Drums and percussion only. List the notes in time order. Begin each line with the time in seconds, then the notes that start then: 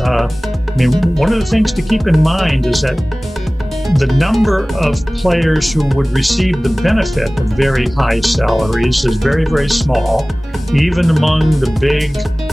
0.05 kick, closed hi-hat
0.19 cross-stick, high conga
0.30 open hi-hat, muted conga
0.43 cross-stick, closed hi-hat
0.54 kick, closed hi-hat, muted conga
0.68 cross-stick
0.79 open hi-hat, mid tom, muted conga, high conga, low conga
0.92 closed hi-hat
1.03 kick, cross-stick, closed hi-hat, muted conga, low conga
1.27 cross-stick, open hi-hat
1.40 closed hi-hat, muted conga, low conga
1.51 kick, closed hi-hat, high conga
1.64 cross-stick, mid tom, muted conga
1.76 open hi-hat, mid tom
1.90 cross-stick, closed hi-hat, muted conga
2.00 kick, closed hi-hat
2.14 cross-stick, open hi-hat
2.25 open hi-hat, muted conga
2.39 closed hi-hat
2.49 kick, cross-stick, closed hi-hat, muted conga
2.73 cross-stick, open hi-hat, mid tom, muted conga, high conga, low conga
2.87 closed hi-hat
2.97 kick, closed hi-hat, muted conga, high conga
3.12 cross-stick
3.22 open hi-hat, low conga
3.36 cross-stick, closed hi-hat, muted conga
3.47 kick, closed hi-hat
3.60 cross-stick, mid tom, muted conga, low conga
3.71 open hi-hat
3.84 closed hi-hat, muted conga, low conga
3.96 kick, closed hi-hat
4.09 cross-stick, high conga
4.20 open hi-hat, muted conga
4.34 closed hi-hat
4.44 kick, cross-stick, closed hi-hat, muted conga
4.69 cross-stick, open hi-hat, mid tom, muted conga, high conga, low conga
4.83 closed hi-hat
4.93 kick, closed hi-hat, muted conga, low conga
5.07 cross-stick
5.18 open hi-hat
5.31 cross-stick, closed hi-hat, muted conga, low conga
5.42 kick, closed hi-hat, high conga
5.56 cross-stick, mid tom, muted conga
5.67 open hi-hat, mid tom
5.80 closed hi-hat, muted conga
5.91 kick, cross-stick, closed hi-hat
6.05 open hi-hat
6.15 cross-stick, open hi-hat, muted conga
6.29 closed hi-hat
6.39 kick, closed hi-hat, muted conga
6.53 cross-stick
6.64 open hi-hat, mid tom, muted conga, high conga, low conga
6.78 cross-stick, closed hi-hat
6.88 kick, closed hi-hat, muted conga, high conga
7.02 cross-stick
7.13 open hi-hat, low conga
7.26 closed hi-hat, muted conga
7.37 kick, cross-stick, closed hi-hat
7.50 mid tom, muted conga, low conga
7.62 cross-stick, open hi-hat
7.75 closed hi-hat, muted conga, low conga
7.86 kick, closed hi-hat
8.00 cross-stick, high conga
8.11 open hi-hat, muted conga
8.24 cross-stick, closed hi-hat
8.34 kick, closed hi-hat, muted conga
8.48 cross-stick
8.58 open hi-hat, mid tom, muted conga, high conga, low conga
8.73 closed hi-hat
8.83 kick, cross-stick, closed hi-hat, muted conga, low conga
9.08 cross-stick, open hi-hat
9.21 closed hi-hat, muted conga, low conga
9.32 kick, closed hi-hat, high conga
9.46 cross-stick, mid tom, muted conga
9.57 open hi-hat, mid tom
9.70 cross-stick, closed hi-hat, muted conga
9.81 kick, closed hi-hat
9.95 cross-stick, open hi-hat, high conga
10.06 open hi-hat, muted conga
10.19 closed hi-hat
10.29 kick, cross-stick, closed hi-hat, muted conga
10.53 cross-stick, open hi-hat, mid tom, muted conga, high conga, low conga
10.68 closed hi-hat
10.78 kick, closed hi-hat, muted conga, high conga
10.92 cross-stick
11.03 open hi-hat, low conga
11.16 cross-stick, closed hi-hat, mid tom, muted conga, high conga
11.27 kick, closed hi-hat
11.41 cross-stick, mid tom, muted conga, low conga
11.52 open hi-hat
11.65 closed hi-hat, muted conga, low conga
11.76 kick, closed hi-hat, shaker
11.90 cross-stick, high conga
12.01 open hi-hat, muted conga, shaker
12.14 closed hi-hat, shaker
12.25 kick, cross-stick, closed hi-hat, muted conga, shaker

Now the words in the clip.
Uh, I mean, one of the things to keep in mind is that the number of players who would receive the benefit of very high salaries is very, very small even among the big